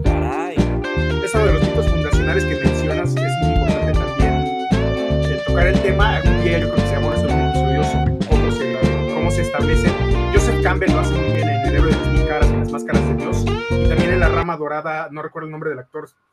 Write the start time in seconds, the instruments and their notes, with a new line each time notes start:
0.04 fingered electric bass D#2, clean electric guitar A#3 D4 G4, reed electric piano D4 F4 G4, kick, closed hi-hat
0.32 closed hi-hat
0.46 closed hi-hat
0.56 fingered electric bass A#1, clean electric guitar A#3 D4 G4, reed electric piano D4 F4 G4, snare, closed hi-hat
0.82 clean electric guitar D4 G4, lead electric guitar C5, closed hi-hat
0.97 fingered electric bass D#2, snare, closed hi-hat
1.09 lead electric guitar A#4, closed hi-hat
1.34 fingered electric bass D2, reed electric piano D4 F4 G4, lead electric guitar D5, closed hi-hat
1.49 kick, closed hi-hat
1.60 clean electric guitar A#3 D4 G4, snare, closed hi-hat
1.74 fingered electric bass D#2
1.87 lead electric guitar D5, kick, closed hi-hat
2.01 closed hi-hat
2.12 fingered electric bass D#2, reed electric piano D4 F4 G4, lead electric guitar C5, kick, closed hi-hat
2.28 snare
2.39 snare, closed hi-hat
2.52 snare, closed hi-hat
2.63 fingered electric bass D#2, clean electric guitar A#3 D4 G4, reed electric piano D4 F4 G4, snare, closed hi-hat
2.78 closed hi-hat
2.89 clean electric guitar D4 G4, lead electric guitar D#5, closed hi-hat
3.04 fingered electric bass C3
3.16 lead electric guitar F5, closed hi-hat
3.41 fingered electric bass D#2, reed electric piano D4 F4 A4, snare, closed hi-hat
3.56 kick
3.67 clean electric guitar A#3 D4 G4, lead electric guitar D#5, snare, closed hi-hat
3.81 fingered electric bass D#2, closed hi-hat
3.93 clean electric guitar D4 G4, lead electric guitar D5, kick, closed hi-hat
4.07 muted fingered electric bass stroke, closed hi-hat
4.19 fingered electric bass D2, clean electric guitar F#3 A3 C4 F#4, reed electric piano C4 F#4 A4, lead electric guitar F#5, kick, closed hi-hat
4.46 closed hi-hat
4.59 closed hi-hat
4.70 fingered electric bass A1, clean electric guitar F#3 A3 C4 F#4, reed electric piano C4 F#4 A4, lead electric guitar D5, snare, closed hi-hat
4.96 clean electric guitar A3 C4 F#4, closed hi-hat
5.10 fingered electric bass D2, closed hi-hat
5.22 lead electric guitar D5, closed hi-hat
5.37 snare
5.48 fingered electric bass C2, reed electric piano C4 F#4 A4, closed hi-hat
5.61 kick, closed hi-hat
5.73 clean electric guitar F#3 A3 C4 F#4, snare, closed hi-hat
5.88 fingered electric bass D2
6.00 lead electric guitar C#5, kick, closed hi-hat
6.14 closed hi-hat
6.25 fingered electric bass G1, clean electric guitar F3 A#3 D4 F4, reed electric piano A#3 F4 A4, lead electric guitar D5, kick, closed hi-hat
6.40 snare
6.51 closed hi-hat
6.65 closed hi-hat
6.76 fingered electric bass G1, clean electric guitar F3 A#3 D4 F4, reed electric piano A#3 F4 A4, lead electric guitar D5, snare, closed hi-hat
6.90 closed hi-hat
7.01 clean electric guitar A#3 D4 F4, closed hi-hat
7.17 fingered electric bass F2
7.27 fingered electric bass D2, clean electric guitar A3 C4 F#4, reed electric piano C4 F#4 A4, lead electric guitar F#5, closed hi-hat
7.54 fingered electric bass D2, reed electric piano C4 F#4 C5, closed hi-hat
7.79 clean electric guitar A3 C4 F#4, snare
7.94 fingered electric bass D2
8.06 mid tom
8.19 muted fingered electric bass stroke, snare
8.30 fingered electric bass G1, clean electric guitar F3 A#3 D4 G4, reed electric piano A#3 F4 A4, kick, closed hi-hat
8.36 lead electric guitar G4
8.49 lead electric guitar A#4
8.58 lead electric guitar C5, snare, closed hi-hat
8.82 fingered electric bass D2, clean electric guitar F3 A#3 D4 G4, reed electric piano A#3 F4 A4, snare, closed hi-hat
9.08 clean electric guitar A#3 D4 G4, closed hi-hat
9.22 fingered electric bass G1
9.35 closed hi-hat
9.58 fingered electric bass F1, reed electric piano A#3 F4 A4, closed hi-hat
9.63 lead electric guitar A#4
9.73 kick, closed hi-hat
9.85 clean electric guitar F3 A#3 D4 G4, snare, closed hi-hat
9.89 lead electric guitar G4
10.00 fingered electric bass B1
10.10 clean electric guitar A#3 D4 G4, kick, closed hi-hat
10.15 lead electric guitar F4
10.35 fingered electric bass C2, clean electric guitar A#3 D#4 G4, reed electric piano D4 D#4 A#4, kick, closed hi-hat
10.40 lead electric guitar G4
10.62 closed hi-hat
10.75 closed hi-hat
10.87 fingered electric bass C2, clean electric guitar A#3 D#4 G4, reed electric piano D4 D#4 G4, snare, closed hi-hat
10.91 lead electric guitar F4
11.04 lead electric guitar A#4
11.13 clean electric guitar D#4 G4, lead electric guitar C5, closed hi-hat
11.27 fingered electric bass A2, snare
11.38 closed hi-hat
11.43 lead electric guitar F5
11.64 fingered electric bass C2, reed electric piano D4 D#4 F4, closed hi-hat
11.68 lead electric guitar C5
11.78 lead electric guitar A#4, kick, closed hi-hat
11.89 clean electric guitar A#3 D#4 G4, lead electric guitar A#4, snare, closed hi-hat
12.04 fingered electric bass C2
12.15 clean electric guitar D#4 G4, kick, closed hi-hat
12.30 muted fingered electric bass stroke
12.41 fingered electric bass G1, clean electric guitar F3 A#3 D4 G4, reed electric piano A#3 F4 A4, kick, closed hi-hat
12.68 closed hi-hat
12.92 fingered electric bass D2, clean electric guitar F3 A#3 D4 G4, reed electric piano A#3 F4 A4, snare, closed hi-hat
13.18 clean electric guitar A#3 D4 G4, closed hi-hat
13.32 fingered electric bass G1, snare
13.46 lead electric guitar A#4, closed hi-hat
13.70 fingered electric bass F1, reed electric piano A#3 F4 C5, closed hi-hat
13.85 kick, closed hi-hat
13.96 clean electric guitar F3 A#3 D4 G4, snare, closed hi-hat
14.00 lead electric guitar C5
14.10 fingered electric bass G1
14.21 clean electric guitar A#3 D4 G4, kick, closed hi-hat
14.26 lead electric guitar G4